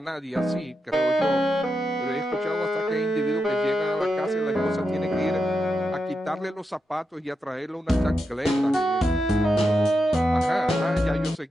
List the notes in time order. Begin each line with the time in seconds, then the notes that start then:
0.35 F3 G#3 B3 D#4
0.92 D#4
1.19 F3 G#3 B3 C#4
1.63 B3
2.33 G#3
2.88 A3
3.44 G#3
4.00 F#3
4.27 A3
4.54 F#2 E3 G#3 B3 C#4
4.75 G#3
4.83 F#3
5.10 F#2 E3 G#3 B3 D#4
7.89 E2 F#3 G#3 B3 D#4, kick, closed hi-hat
8.18 closed hi-hat
8.45 C#3, snare, closed hi-hat
8.73 F#4, closed hi-hat
9.01 E2 E4, kick, closed hi-hat
9.29 G#2, kick, closed hi-hat
9.45 D#4
9.57 G#2, snare, closed hi-hat
9.85 closed hi-hat
10.13 E2 B3, closed hi-hat
10.41 closed hi-hat
10.69 E3 C#4, snare, closed hi-hat
10.96 kick, closed hi-hat
11.24 snare, closed hi-hat